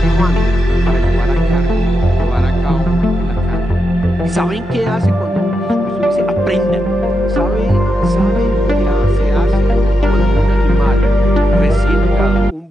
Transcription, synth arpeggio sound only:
0, 0, Header, 1, 2, 480
1, 0, Start_track
1, 0, Tempo, 666667
1, 1702, Time_signature, 4, 2, 24, 8
1, 9008, End_track
2, 0, Start_track
2, 0, Title_t, "Synth arpeggio sound"
2, 0, Program_c, 0, 84
2, 21, Note_on_c, 0, 52, 75
2, 106, Note_off_c, 0, 52, 0
2, 141, Note_on_c, 0, 53, 76
2, 226, Note_off_c, 0, 53, 0
2, 261, Note_on_c, 0, 57, 83
2, 318, Note_off_c, 0, 57, 0
2, 502, Note_on_c, 0, 41, 77
2, 558, Note_off_c, 0, 41, 0
2, 620, Note_on_c, 0, 52, 74
2, 655, Note_off_c, 0, 52, 0
2, 742, Note_on_c, 0, 41, 83
2, 776, Note_off_c, 0, 41, 0
2, 981, Note_on_c, 0, 52, 80
2, 1066, Note_off_c, 0, 52, 0
2, 1101, Note_on_c, 0, 53, 72
2, 1186, Note_off_c, 0, 53, 0
2, 1220, Note_on_c, 0, 57, 82
2, 1277, Note_off_c, 0, 57, 0
2, 1460, Note_on_c, 0, 41, 77
2, 1517, Note_off_c, 0, 41, 0
2, 1581, Note_on_c, 0, 52, 75
2, 1616, Note_off_c, 0, 52, 0
2, 1703, Note_on_c, 0, 41, 81
2, 1736, Note_off_c, 0, 41, 0
2, 1941, Note_on_c, 0, 52, 76
2, 2026, Note_off_c, 0, 52, 0
2, 2062, Note_on_c, 0, 53, 73
2, 2146, Note_off_c, 0, 53, 0
2, 2183, Note_on_c, 0, 57, 83
2, 2239, Note_off_c, 0, 57, 0
2, 2422, Note_on_c, 0, 41, 76
2, 2478, Note_off_c, 0, 41, 0
2, 2542, Note_on_c, 0, 52, 75
2, 2576, Note_off_c, 0, 52, 0
2, 2662, Note_on_c, 0, 41, 83
2, 2696, Note_off_c, 0, 41, 0
2, 2902, Note_on_c, 0, 41, 72
2, 2936, Note_off_c, 0, 41, 0
2, 3021, Note_on_c, 0, 52, 74
2, 3078, Note_off_c, 0, 52, 0
2, 3141, Note_on_c, 0, 53, 98
2, 3175, Note_off_c, 0, 53, 0
2, 3382, Note_on_c, 0, 48, 78
2, 3438, Note_off_c, 0, 48, 0
2, 3501, Note_on_c, 0, 48, 104
2, 3536, Note_off_c, 0, 48, 0
2, 3621, Note_on_c, 0, 43, 85
2, 3655, Note_off_c, 0, 43, 0
2, 3861, Note_on_c, 0, 53, 73
2, 3946, Note_off_c, 0, 53, 0
2, 3981, Note_on_c, 0, 55, 76
2, 4066, Note_off_c, 0, 55, 0
2, 4102, Note_on_c, 0, 58, 84
2, 4158, Note_off_c, 0, 58, 0
2, 4341, Note_on_c, 0, 62, 103
2, 4398, Note_off_c, 0, 62, 0
2, 4460, Note_on_c, 0, 53, 77
2, 4495, Note_off_c, 0, 53, 0
2, 4581, Note_on_c, 0, 43, 81
2, 4616, Note_off_c, 0, 43, 0
2, 4821, Note_on_c, 0, 53, 76
2, 4906, Note_off_c, 0, 53, 0
2, 4940, Note_on_c, 0, 55, 77
2, 5026, Note_off_c, 0, 55, 0
2, 5061, Note_on_c, 0, 58, 82
2, 5118, Note_off_c, 0, 58, 0
2, 5300, Note_on_c, 0, 62, 102
2, 5357, Note_off_c, 0, 62, 0
2, 5418, Note_on_c, 0, 53, 77
2, 5454, Note_off_c, 0, 53, 0
2, 5539, Note_on_c, 0, 43, 85
2, 5575, Note_off_c, 0, 43, 0
2, 5780, Note_on_c, 0, 53, 75
2, 5865, Note_off_c, 0, 53, 0
2, 5902, Note_on_c, 0, 55, 78
2, 5986, Note_off_c, 0, 55, 0
2, 6019, Note_on_c, 0, 58, 82
2, 6077, Note_off_c, 0, 58, 0
2, 6260, Note_on_c, 0, 62, 108
2, 6318, Note_off_c, 0, 62, 0
2, 6381, Note_on_c, 0, 53, 77
2, 6416, Note_off_c, 0, 53, 0
2, 6502, Note_on_c, 0, 43, 84
2, 6536, Note_off_c, 0, 43, 0
2, 6742, Note_on_c, 0, 53, 75
2, 6827, Note_off_c, 0, 53, 0
2, 6862, Note_on_c, 0, 55, 77
2, 6947, Note_off_c, 0, 55, 0
2, 6981, Note_on_c, 0, 58, 79
2, 7038, Note_off_c, 0, 58, 0
2, 7219, Note_on_c, 0, 62, 103
2, 7277, Note_off_c, 0, 62, 0
2, 7339, Note_on_c, 0, 53, 75
2, 7375, Note_off_c, 0, 53, 0
2, 7461, Note_on_c, 0, 43, 85
2, 7495, Note_off_c, 0, 43, 0
2, 7700, Note_on_c, 0, 53, 81
2, 7785, Note_off_c, 0, 53, 0
2, 7819, Note_on_c, 0, 55, 78
2, 7905, Note_off_c, 0, 55, 0
2, 7940, Note_on_c, 0, 58, 80
2, 7998, Note_off_c, 0, 58, 0
2, 8181, Note_on_c, 0, 62, 105
2, 8238, Note_off_c, 0, 62, 0
2, 8300, Note_on_c, 0, 53, 77
2, 8335, Note_off_c, 0, 53, 0
2, 8418, Note_on_c, 0, 43, 82
2, 8454, Note_off_c, 0, 43, 0
2, 8659, Note_on_c, 0, 53, 76
2, 8745, Note_off_c, 0, 53, 0
2, 8780, Note_on_c, 0, 55, 75
2, 8865, Note_off_c, 0, 55, 0
2, 8899, Note_on_c, 0, 58, 82
2, 8957, Note_off_c, 0, 58, 0
2, 9008, End_track
0, 0, End_of_file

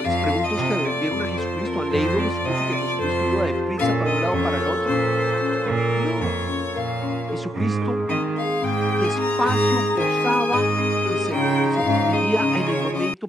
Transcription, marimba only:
0, 0, Header, 1, 2, 480
1, 0, Start_track
1, 0, Tempo, 537153
1, 38, Time_signature, 7, 3, 24, 8
1, 11742, End_track
2, 0, Start_track
2, 0, Title_t, "Marimba"
2, 0, Program_c, 0, 12
2, 41, Note_on_c, 0, 60, 65
2, 176, Note_off_c, 0, 60, 0
2, 281, Note_on_c, 0, 69, 62
2, 416, Note_off_c, 0, 69, 0
2, 521, Note_on_c, 0, 60, 65
2, 656, Note_off_c, 0, 60, 0
2, 760, Note_on_c, 0, 69, 58
2, 895, Note_off_c, 0, 69, 0
2, 996, Note_on_c, 0, 60, 74
2, 1133, Note_off_c, 0, 60, 0
2, 1231, Note_on_c, 0, 69, 61
2, 1369, Note_off_c, 0, 69, 0
2, 1474, Note_on_c, 0, 60, 63
2, 1611, Note_off_c, 0, 60, 0
2, 1710, Note_on_c, 0, 69, 71
2, 1848, Note_off_c, 0, 69, 0
2, 1950, Note_on_c, 0, 60, 69
2, 2087, Note_off_c, 0, 60, 0
2, 2191, Note_on_c, 0, 72, 70
2, 2328, Note_off_c, 0, 72, 0
2, 2425, Note_on_c, 0, 60, 58
2, 2564, Note_off_c, 0, 60, 0
2, 2672, Note_on_c, 0, 69, 73
2, 2809, Note_off_c, 0, 69, 0
2, 2909, Note_on_c, 0, 60, 66
2, 3047, Note_off_c, 0, 60, 0
2, 3152, Note_on_c, 0, 67, 70
2, 3289, Note_off_c, 0, 67, 0
2, 3395, Note_on_c, 0, 61, 83
2, 3531, Note_off_c, 0, 61, 0
2, 3629, Note_on_c, 0, 70, 69
2, 3767, Note_off_c, 0, 70, 0
2, 3872, Note_on_c, 0, 61, 71
2, 4009, Note_off_c, 0, 61, 0
2, 4112, Note_on_c, 0, 70, 67
2, 4249, Note_off_c, 0, 70, 0
2, 4355, Note_on_c, 0, 61, 75
2, 4491, Note_off_c, 0, 61, 0
2, 4588, Note_on_c, 0, 70, 62
2, 4725, Note_off_c, 0, 70, 0
2, 4834, Note_on_c, 0, 61, 67
2, 4970, Note_off_c, 0, 61, 0
2, 5070, Note_on_c, 0, 70, 73
2, 5207, Note_off_c, 0, 70, 0
2, 5309, Note_on_c, 0, 58, 65
2, 5446, Note_off_c, 0, 58, 0
2, 5554, Note_on_c, 0, 70, 78
2, 5690, Note_off_c, 0, 70, 0
2, 5791, Note_on_c, 0, 61, 59
2, 5928, Note_off_c, 0, 61, 0
2, 6033, Note_on_c, 0, 70, 75
2, 6169, Note_off_c, 0, 70, 0
2, 6275, Note_on_c, 0, 61, 63
2, 6411, Note_off_c, 0, 61, 0
2, 6512, Note_on_c, 0, 69, 70
2, 6649, Note_off_c, 0, 69, 0
2, 6754, Note_on_c, 0, 60, 66
2, 6890, Note_off_c, 0, 60, 0
2, 6988, Note_on_c, 0, 68, 70
2, 7126, Note_off_c, 0, 68, 0
2, 7231, Note_on_c, 0, 60, 75
2, 7368, Note_off_c, 0, 60, 0
2, 7471, Note_on_c, 0, 68, 63
2, 7608, Note_off_c, 0, 68, 0
2, 7706, Note_on_c, 0, 60, 75
2, 7845, Note_off_c, 0, 60, 0
2, 7947, Note_on_c, 0, 68, 65
2, 8085, Note_off_c, 0, 68, 0
2, 8189, Note_on_c, 0, 60, 65
2, 8327, Note_off_c, 0, 60, 0
2, 8425, Note_on_c, 0, 68, 80
2, 8564, Note_off_c, 0, 68, 0
2, 8671, Note_on_c, 0, 60, 73
2, 8809, Note_off_c, 0, 60, 0
2, 8913, Note_on_c, 0, 72, 69
2, 9050, Note_off_c, 0, 72, 0
2, 9160, Note_on_c, 0, 60, 67
2, 9295, Note_off_c, 0, 60, 0
2, 9401, Note_on_c, 0, 68, 78
2, 9536, Note_off_c, 0, 68, 0
2, 9640, Note_on_c, 0, 60, 72
2, 9776, Note_off_c, 0, 60, 0
2, 9880, Note_on_c, 0, 67, 76
2, 10016, Note_off_c, 0, 67, 0
2, 10124, Note_on_c, 0, 61, 73
2, 10258, Note_off_c, 0, 61, 0
2, 10357, Note_on_c, 0, 68, 76
2, 10494, Note_off_c, 0, 68, 0
2, 10598, Note_on_c, 0, 61, 78
2, 10735, Note_off_c, 0, 61, 0
2, 10838, Note_on_c, 0, 68, 66
2, 10975, Note_off_c, 0, 68, 0
2, 11081, Note_on_c, 0, 61, 85
2, 11217, Note_off_c, 0, 61, 0
2, 11323, Note_on_c, 0, 68, 65
2, 11459, Note_off_c, 0, 68, 0
2, 11566, Note_on_c, 0, 61, 67
2, 11701, Note_off_c, 0, 61, 0
2, 11742, End_track
0, 0, End_of_file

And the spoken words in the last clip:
Les pregunto a ustedes, ¿vieron a Jesucristo? ¿Han leído Jesucristo que Jesucristo iba deprisa para un lado para el otro? No. Jesucristo despacio gozaba y vivía en el momento